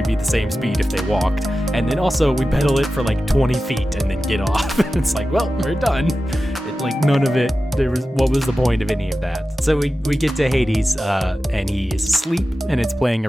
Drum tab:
HH |x-----x-----x-----x-x-x-x-----x-----x-----x-----|x-----x-----x-----x-x-x-x-----x-----x-----o-----|x-----x-----x-----x-x-x-x-----x-----x-----x-----|x-----x-----x-----o-----x-----x--x--x-----x-----|
CP |------------------------x-----------------------|------------------------x-----------------------|------------------------x-----------------------|------------------------x-----------------------|
SD |------------------------------------------------|------------------------------------------------|------------------------------------------------|---------------------------------------r--------|
BD |o-----o-----------o-----------o-----------------|------o-----------------------o-----o-----------|o-----o-----------o-----------o-----------------|------o-----------o-----------------------------|

HH |x-----x-----x-----x-x-x-x-----x-----x-----x-----|x-----x-----x-----x-x-x-x-----x-----x-----o-----|x-----x-----x-----x-x-x-x-----x-----x-----x-----|
CP |------------------------x-----------------------|------------------------x-----------------------|------------------------x-----------------------|
SD |------------------------------------------------|------------------------------------------------|------------------------------------------------|
BD |o-----o-----------o-----------o-----------------|------o-----------------------o-----o-----------|o-----o-----------o-----------o-----------------|